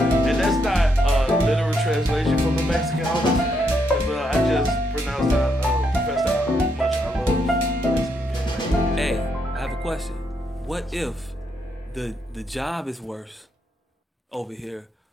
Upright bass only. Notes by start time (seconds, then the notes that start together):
0.10 G1
0.75 F1
1.28 muted upright bass stroke
1.40 A1
2.05 A1
2.37 C#2
2.69 D2
3.34 G1
3.67 C2
3.99 D2
4.32 A1
4.65 G1
5.07 A1
5.18 A#1
5.30 C2
5.94 G1
6.26 C#2
6.59 D2
7.03 C2
7.15 G#1
7.27 G1
7.96 C2
8.56 muted upright bass stroke
8.71 F1